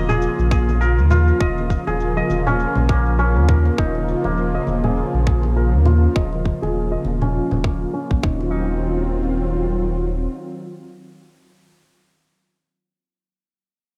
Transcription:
Already playing: D#1 C#3 F3 A#3 C4 D#4 F4 F#4 D#5
0.09 G#4, low conga, shaker
0.22 shaker
0.39 A#1, shaker
0.51 G#4, kick, shaker
0.69 high conga, shaker
0.81 A#4, shaker
0.98 D#2, shaker
1.10 F4, muted conga, low conga, shaker
1.28 shaker
1.40 D#1 D#5, kick, shaker
1.58 high conga, shaker
1.70 kick, high conga, shaker
1.87 D#1 G#4, high conga, shaker
2.00 shaker
2.17 D#5, shaker
2.30 D#1, high conga, shaker
2.47 C#4, muted conga, low conga, shaker
2.59 shaker
2.75 A#1, low conga, shaker
2.89 A#3, kick, shaker
3.06 shaker
3.19 C#4, shaker
3.36 D#2, shaker
3.48 A#4, kick, low conga, shaker
3.65 muted conga, shaker
3.78 D#1 D#4, kick
3.95 high conga, shaker
4.08 shaker
4.24 D#1 A#3, high conga, shaker
4.38 shaker
4.55 D#5, shaker
4.67 D#1, high conga, shaker
4.84 G#4, low conga, shaker
4.97 shaker
5.14 A#1, shaker
5.27 G#4, kick, shaker
5.43 high conga, shaker
5.56 A#4, shaker
5.73 D#2, shaker
5.85 F4, muted conga, low conga, shaker
6.03 shaker
6.16 D#1 D#5, kick
6.33 high conga, shaker
6.45 kick, high conga, shaker
6.62 D#1 G#4, high conga, shaker
6.75 shaker
6.92 D#5, shaker
7.05 D#1, high conga, shaker
7.21 C#4, muted conga, low conga, shaker
7.35 shaker
7.51 D#1, low conga
7.64 A#3, kick
7.81 shaker
7.94 C#4, shaker
8.11 A#1, kick
8.23 D#1 D#3 F#3 C4 D#4 F4, kick, low conga
8.41 muted conga

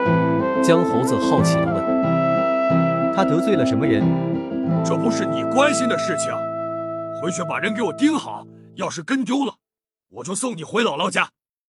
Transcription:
Already playing: B4
0.05 A2 E3 G3 C4 E4 A4
0.38 G3 C4 E4 A4 C5
0.55 G3 C4 E4 A4
0.74 A4
0.88 G3 C4 E4 A4
1.08 C5
1.21 G3 C4 E4 A4
1.37 A2 E3 G3 C4 E4 A4
1.41 D5
1.66 G3 C4 F5
1.71 E4 A4 E5
1.86 G3 C4 E4 A4
2.02 C3 E3 G3 C4 E4 A#4
2.36 G3 C4 E4 A#4
2.69 C3 E3 G3 C4 E4 A#4
3.02 G3 C4 E4 A#4
3.19 G3 C4 E4 A#4
3.52 G3 C4 E4 A#4
3.85 G3 C4 E4 A#4
4.00 C3 E3 G3 C4 E4 A#4
4.33 G3 C4 E4 A#4
4.50 G3 C4 E4 A#4
4.63 A2 E3
4.69 G3 C4 E5
4.74 E4 A4

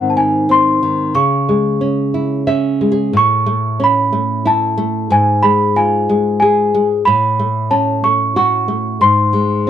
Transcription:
Already playing: G#2 D#3 C4
0.10 A5
0.17 D#4 G#5
0.49 C4 C6
0.83 D#3
1.14 C#3 C#6
1.49 G#3
1.81 C#4
2.14 E4
2.47 C#4 E5
2.81 G#3
2.92 G#4
3.13 A2 C#6
3.46 A3
3.80 C#4
3.84 B5
4.13 A3
4.45 E4 A5
4.78 A3
5.10 G#2 G#5
5.43 G#3 B5
5.76 F4 G#5
6.09 G#3
6.40 G#4 G#5
6.74 G#3
7.05 A2 B5
7.39 A3
7.71 C#4 A5
8.04 A3 C#6
8.36 F#4 C#6
8.68 A3
9.01 G#2 C6
9.33 G#3

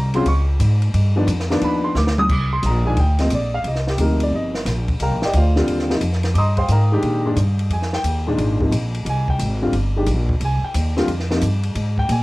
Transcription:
Already playing: C2 A#5
0.14 C#3 F#3 C4 F4 C6, ride
0.25 C#2 C#6, ride
0.60 G#2, hi-hat pedal, ride
0.82 ride
0.94 G2, ride
1.16 D#3 F3 B3 D4
1.27 F2, hi-hat pedal, ride
1.40 snare
1.50 D#3 F3 B3 D4, snare
1.61 D#2 B5, ride
1.84 C6
1.95 D2 D6, snare, hi-hat pedal
2.07 snare
2.18 D#6, mid tom
2.29 C2 D6, kick, crash
2.53 C6
2.63 A#1 A#5, hi-hat pedal, ride
2.85 A#2 D#3 G#3 D4 G#5
2.96 D2 G5, ride
3.19 C3 F3 A#3 C4 D#5, snare, ride
3.30 A#1, hi-hat pedal, ride
3.35 D5
3.54 F5
3.64 C2 D#5, ride
3.76 snare
3.87 G4, snare
3.98 D2 C3 F3 A#3 D#4 A#4, hi-hat pedal, ride
4.20 D5, ride
4.31 G1
4.35 D#5
4.55 snare
4.65 A#1, snare, hi-hat pedal, ride
4.88 kick, ride
5.00 C2 A#4 F5 G5 A#5, ride
5.11 A#1
5.22 G1 G4 D5 D#5 G5, snare
5.33 D2 F4 F5, hi-hat pedal, ride
5.37 C5 D5
5.56 D3 G3 C4 F4, snare
5.67 D#2, ride
5.79 snare
5.90 C3 F3 A#3 D#4, snare
6.01 F2, hi-hat pedal, ride
6.13 snare
6.23 snare, ride
6.34 G2 D#5 D6, ride
6.38 A#5 C6 D#6
6.57 C5 F5 G5 C6, kick, ride
6.68 G#2 A#4 F5 G5 A#5, hi-hat pedal, ride
6.92 D#3 G#3 D4 G4
7.02 A#2, ride
7.25 A#2 D#3 G#3 D4
7.36 G2, hi-hat pedal, ride
7.59 ride
7.70 F2 G#5, ride
7.82 snare
7.93 G5, snare
8.03 D#2, hi-hat pedal, ride
8.27 A#2 D#3 G#3 D4
8.38 G#1, ride
8.61 C3 F3 A#3 D#4, kick
8.72 A#1, hi-hat pedal, ride
8.95 ride
9.05 C2, ride
9.10 G#5
9.28 G5, kick
9.39 G#1, hi-hat pedal, ride
9.62 D3 G3 C4 F4
9.72 G1, ride
9.96 D#3 G#3 D4 G4
10.06 A#1, hi-hat pedal, ride
10.29 kick
10.40 C2, ride
10.45 G#5
10.63 G5, muted upright bass stroke
10.74 D#2, hi-hat pedal, ride
10.97 D3 G3 C4 F4, snare
11.08 F2, ride
11.20 snare
11.31 C3 F3 A#3 D#4, snare
11.41 G2, hi-hat pedal, ride
11.63 ride
11.75 G#2, ride
11.98 G5, kick
12.09 A#2 G#5, hi-hat pedal, ride

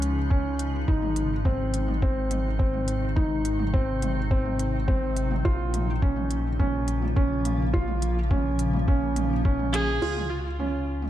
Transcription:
Already playing: C#2 C#3 F3 G#3 C#4 D#4
0.02 closed hi-hat
0.30 C#4, kick
0.59 closed hi-hat
0.88 G#1 C3 D#3 D#4, kick
1.02 mid tom
1.16 closed hi-hat
1.45 C4, kick, mid tom
1.74 closed hi-hat
1.88 mid tom
2.02 C4, kick
2.31 closed hi-hat, mid tom
2.59 C4, kick
2.74 mid tom
2.88 closed hi-hat
3.16 F#3 D#4, kick, mid tom
3.45 closed hi-hat
3.59 mid tom
3.74 C4, kick
4.02 closed hi-hat, mid tom
4.31 C4, kick
4.45 mid tom
4.59 closed hi-hat
4.88 C4, kick, mid tom
5.17 closed hi-hat
5.31 mid tom
5.45 A#1 C#3 F3 A#3 F4, kick
5.74 closed hi-hat, mid tom
6.02 C#4, kick
6.16 mid tom
6.31 closed hi-hat
6.59 C#4, kick, mid tom
6.88 closed hi-hat
7.02 mid tom
7.16 C#4, kick
7.45 closed hi-hat, mid tom
7.73 D#4 F4, kick
7.88 mid tom
8.02 closed hi-hat
8.31 C#4, kick, mid tom
8.59 closed hi-hat
8.73 mid tom
8.88 C#4, kick
9.16 closed hi-hat, mid tom
9.45 C#4, kick
9.59 mid tom
9.73 G#4, closed hi-hat
10.01 C#2 C#3 F3 G#3 F4, crash
10.17 mid tom
10.29 F4
10.38 F#4
10.44 F4
10.59 C#4, mid tom
11.02 mid tom

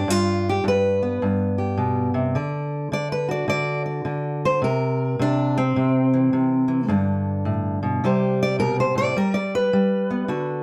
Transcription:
Already playing: D4
0.08 G2 F4
0.49 G4
0.64 G2
0.68 B4
1.03 B3
1.22 G2
1.58 G4
1.77 B2
2.14 C3
2.35 D3 D5
2.92 D3 D5
3.12 B4
3.28 F#4 D5
3.48 D3 D5
3.86 D5
4.05 D3
4.45 C5
4.62 C3 A#4
5.19 C3 D4
5.58 C4
5.76 C3
6.14 E3
6.33 C3
6.68 E3
6.88 G2 D3
7.45 A2
7.83 B2
8.04 C3 G3 G4 C5
8.43 D5
8.59 B2 A#4
8.80 C5
8.95 A2 D5
9.16 G3 A#4
9.34 D5
9.55 B4
9.73 G3
10.11 B3
10.28 D3 F#4

